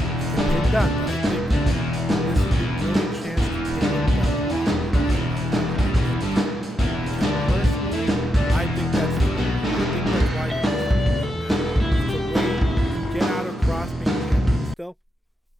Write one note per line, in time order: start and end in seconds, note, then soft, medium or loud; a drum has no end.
0.00 0.34 E1 medium
0.00 0.37 E2 loud
0.00 0.37 E3 medium
0.21 closed hi-hat medium
0.36 0.62 D2 medium
0.36 0.64 D3 loud
0.36 0.64 D4 loud
0.36 snare medium
0.36 closed hi-hat medium
0.64 0.79 B1 medium
0.64 0.79 B2 medium
0.64 0.80 B3 medium
0.64 kick medium
0.64 closed hi-hat medium
0.80 1.06 D2 medium
0.80 1.07 D3 medium
0.80 1.07 D4 medium
0.80 kick medium
0.80 closed hi-hat medium
1.07 1.22 E2 medium
1.07 1.22 E3 medium
1.07 1.23 E4 medium
1.07 closed hi-hat medium
1.23 1.49 E1 medium
1.23 1.46 E2 medium
1.23 snare loud
1.23 closed hi-hat medium
1.50 1.65 D2 medium
1.50 1.66 D3 medium
1.50 1.67 D4 medium
1.50 kick medium
1.50 closed hi-hat medium
1.66 2.32 E1 medium
1.66 2.36 E2 medium
1.66 2.37 E3 loud
1.66 kick medium
1.66 closed hi-hat medium
1.93 closed hi-hat medium
2.09 snare loud
2.09 closed hi-hat medium
2.36 2.51 G1 medium
2.36 2.52 G2 medium
2.36 2.52 G3 medium
2.36 kick loud
2.36 closed hi-hat medium
2.51 2.77 E1 medium
2.51 2.79 E2 medium
2.51 2.79 E3 loud
2.51 kick medium
2.51 closed hi-hat medium
2.78 2.93 G1 medium
2.78 2.95 G2 medium
2.78 2.95 G3 medium
2.78 closed hi-hat medium
2.94 snare loud
2.94 closed hi-hat medium
3.21 closed hi-hat medium
3.37 3.77 E1 medium
3.37 3.80 E2 medium
3.37 3.80 E3 loud
3.37 kick medium
3.37 closed hi-hat medium
3.65 closed hi-hat medium
3.80 4.05 D2 medium
3.80 4.07 D3 medium
3.80 4.07 D4 loud
3.80 snare medium
3.80 closed hi-hat medium
4.07 4.22 B1 medium
4.07 4.22 B2 medium
4.07 4.22 B3 medium
4.07 kick loud
4.07 closed hi-hat medium
4.23 4.48 D2 medium
4.23 4.49 D3 medium
4.23 4.50 D4 loud
4.23 kick medium
4.23 closed hi-hat medium
4.50 4.64 E2 medium
4.50 4.66 E3 medium
4.50 4.66 E4 medium
4.50 closed hi-hat medium
4.66 4.91 E1 medium
4.66 4.88 E2 medium
4.66 snare loud
4.66 closed hi-hat medium
4.93 5.08 D2 medium
4.93 5.09 D3 medium
4.93 5.09 D4 medium
4.93 kick loud
4.93 closed hi-hat medium
5.09 5.75 E1 medium
5.09 5.78 E2 loud
5.09 5.79 E3 loud
5.09 kick medium
5.09 closed hi-hat medium
5.37 closed hi-hat medium
5.52 snare medium
5.52 closed hi-hat medium
5.79 5.93 G1 loud
5.79 5.94 G2 medium
5.79 5.94 G3 medium
5.79 kick medium
5.79 closed hi-hat medium
5.94 6.19 E1 medium
5.94 6.21 E2 medium
5.94 6.22 E3 loud
5.94 kick loud
5.94 closed hi-hat medium
6.21 6.36 G1 medium
6.21 6.37 G2 medium
6.21 6.37 G3 medium
6.21 closed hi-hat medium
6.36 snare loud
6.36 closed hi-hat medium
6.63 closed hi-hat medium
6.79 7.19 E1 medium
6.79 7.22 E2 medium
6.79 7.22 E3 loud
6.79 kick medium
6.79 closed hi-hat medium
7.06 closed hi-hat medium
7.21 7.47 D2 loud
7.21 7.48 D3 medium
7.21 7.49 D4 loud
7.21 snare medium
7.21 closed hi-hat medium
7.48 7.63 B1 medium
7.48 7.64 B2 medium
7.48 7.65 B3 loud
7.48 kick loud
7.48 closed hi-hat medium
7.64 7.90 D2 medium
7.64 7.91 D3 medium
7.64 7.91 D4 loud
7.64 kick medium
7.64 closed hi-hat medium
7.91 8.06 E2 medium
7.91 8.07 E3 medium
7.91 8.07 E4 medium
7.91 closed hi-hat medium
8.07 8.33 E1 medium
8.07 8.30 E2 medium
8.07 snare loud
8.07 closed hi-hat medium
8.34 8.49 D2 medium
8.34 8.50 D3 medium
8.34 8.51 D4 medium
8.34 kick loud
8.34 closed hi-hat medium
8.50 9.16 E1 medium
8.50 9.20 E2 medium
8.50 9.20 E3 medium
8.50 kick loud
8.50 closed hi-hat medium
8.76 closed hi-hat medium
8.93 snare medium
8.93 closed hi-hat medium
9.20 9.35 G1 loud
9.20 9.35 G2 medium
9.20 9.35 G3 medium
9.20 kick loud
9.20 closed hi-hat medium
9.35 9.61 B1 medium
9.35 9.62 B2 medium
9.35 9.63 B3 medium
9.35 snare medium
9.62 9.77 A1 medium
9.62 9.78 A2 medium
9.62 9.79 A3 medium
9.62 snare medium
9.72 snare medium
9.77 10.03 E1 medium
9.77 10.05 E2 medium
9.77 10.05 E3 loud
9.77 snare medium
10.05 10.20 A#1 medium
10.05 10.21 A#2 medium
10.05 10.21 A#3 medium
10.05 snare medium
10.14 snare medium
10.20 10.61 E1 medium
10.20 kick loud
10.20 crash medium
10.52 10.64 E5 medium
10.63 10.89 D2 medium
10.63 snare loud
10.63 open hi-hat medium
10.67 11.21 D5 medium
10.90 11.05 B1 loud
10.90 kick loud
11.06 11.32 D2 loud
11.06 kick medium
11.06 open hi-hat soft
11.23 11.77 A4 medium
11.33 11.48 E2 medium
11.49 11.74 E1 medium
11.49 snare loud
11.49 open hi-hat medium
11.76 11.91 D2 medium
11.76 kick loud
11.81 12.07 E4 medium
11.92 12.58 E1 medium
11.92 kick medium
11.92 open hi-hat soft
12.09 12.35 G4 medium
12.34 13.19 E4 medium
12.34 snare loud
12.34 open hi-hat soft
12.61 12.76 G1 loud
12.61 kick medium
12.77 13.02 E1 medium
12.77 kick medium
12.77 open hi-hat medium
13.02 13.18 G1 medium
13.20 snare loud
13.20 open hi-hat medium
13.62 14.02 E1 medium
13.62 kick medium
13.62 open hi-hat medium
14.04 14.30 D2 medium
14.04 snare medium
14.04 open hi-hat medium
14.32 14.47 B1 medium
14.32 kick loud
14.47 14.73 D2 medium
14.47 kick loud
14.47 open hi-hat medium